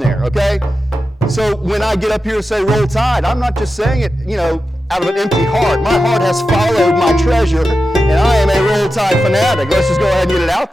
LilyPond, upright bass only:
\new Staff \with { instrumentName = "Upright bass" } { \clef bass \time 9/8 \tempo 4. = 68 c,2 c,4. a,,4 | c,2 c,2 r8 | c,4 c4 g,4 c,4. | c,4 c4 g,4 c,4. | }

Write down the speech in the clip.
there, okay? So when I get up here and say roll tide, I'm not just saying it, you know, out of an empty heart. My heart has followed my treasure, and I am a roll tide fanatic. Let's just go ahead and get it out